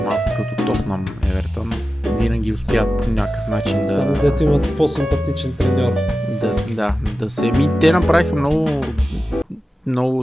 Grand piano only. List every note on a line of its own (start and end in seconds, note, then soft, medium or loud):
0.00 0.11 D5 medium
0.11 0.26 E5 loud
0.31 1.05 D#5 medium
0.58 0.73 A3 medium
0.58 0.73 C#4 medium
0.58 0.73 D#4 medium
0.58 0.74 F#4 medium
2.05 2.19 G#3 medium
2.05 2.19 B3 medium
2.05 2.20 D4 medium
2.05 2.20 F#4 medium
2.69 2.98 G#3 medium
2.69 2.98 B3 medium
2.69 2.99 D4 medium
2.69 2.98 F#4 medium
3.23 3.52 E5 medium
3.52 3.66 D5 medium
3.65 3.95 G3 medium
3.65 3.95 B3 medium
3.65 3.95 C#4 soft
3.65 3.95 E4 medium
3.71 4.00 E5 medium
4.00 4.15 D5 medium
4.19 4.48 C#5 medium
4.46 4.61 G3 medium
4.46 4.61 B3 medium
4.46 4.61 C#4 medium
4.46 4.49 E4 medium
4.50 4.64 E4 medium
4.69 4.97 G4 medium
5.00 5.43 C#5 medium
5.60 5.89 G#3 medium
5.60 5.90 B3 medium
5.60 5.90 D4 medium
5.60 5.90 F#4 medium
5.67 5.95 B4 medium
5.96 6.55 D5 loud
6.41 6.56 G#3 medium
6.41 6.56 B3 medium
6.41 6.56 D4 medium
6.41 6.56 F#4 medium
7.37 7.99 A3 medium
7.37 7.99 C#4 medium
7.37 7.99 D4 medium
7.37 8.00 F#4 medium
7.59 7.88 B4 medium
7.88 8.48 D5 medium
8.02 8.32 G#3 medium
8.02 8.32 B3 medium
8.02 8.32 D4 medium
8.02 8.32 G#4 medium
9.32 9.42 B3 medium
9.32 9.42 C#4 medium
9.32 9.42 E4 medium
9.32 9.42 G4 medium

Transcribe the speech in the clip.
малко като Тотнам Евертон винаги успяват по някакъв начин да... Само дете имат по-симпатичен треньор. Да, да, да се... Ми, те направиха много, много